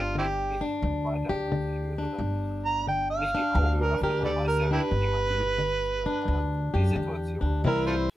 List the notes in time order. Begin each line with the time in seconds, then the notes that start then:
Already playing: G1 D4 F4 G4
0.15 D3 C4 E4 G4
0.61 D4
0.82 D2 G2
1.29 D2 G4
1.52 D3
1.98 D4
2.18 G1 G2
2.65 A#5
2.87 D3 G5
3.10 F5
3.35 D4
3.54 D2 G2
3.82 A#4
4.01 D2 G4 A#4
4.23 D3 A4 B4 D5
4.47 A#4
4.71 D4 E4 G4 B4
4.91 G1 G2
5.58 D3
6.06 D4
6.25 D2 G2
6.74 F#2 G4
6.96 E2 D3
7.41 D2 D4
7.64 C2 C3 E3 G3 C4 E4 A#4
7.86 F4 A4 C5